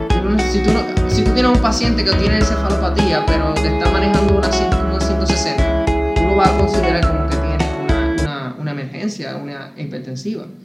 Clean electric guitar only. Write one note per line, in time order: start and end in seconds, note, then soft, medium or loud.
0.10 0.18 G#4 loud
0.39 1.50 F#4 medium
2.99 3.27 G#4 loud
3.28 3.36 E4 medium
3.57 3.85 G#4 loud
3.86 4.52 G#4 loud
4.53 4.80 F#4 medium
5.30 5.56 G#4 loud
5.59 5.87 E4 medium
5.87 6.14 G#4 loud
6.16 6.83 G#4 loud
6.83 6.91 F#4 medium
7.60 7.90 F#4 loud
7.89 8.27 E4 loud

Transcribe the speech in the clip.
tú no- si, tú no, si tú tienes un paciente que tiene encefalopatía, pero te está manejando una, una 160, tú lo vas a considerar como que tiene una, una, una emergencia, una hipertensiva.